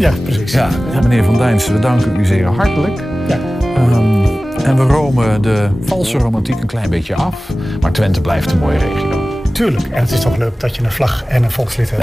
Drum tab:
CC |x---------------|----------------|----------------|----------------|
HH |--x-x-x-x-x-x-x-|x-x-x-x-x-x-x-o-|x-x-x-x-x-x-x-x-|x-x-x-x-x-x-x---|
SD |-o--oo----o-o---|-o--oo------o---|----o------oo---|----o----o--o-o-|
FT |----------------|----------------|----------------|---------------o|
BD |o-----o---------|o-----o---o---o-|------o---------|o-----o---o-----|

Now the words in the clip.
ja, precies. Ja, meneer Van Dijnsen, we danken u zeer hartelijk. Ja. Ehm, en we romen de valse romantiek een klein beetje af. Maar Twente blijft een mooie regio. Tuurlijk. En het is toch leuk dat je een vlag en een volkslied hebt.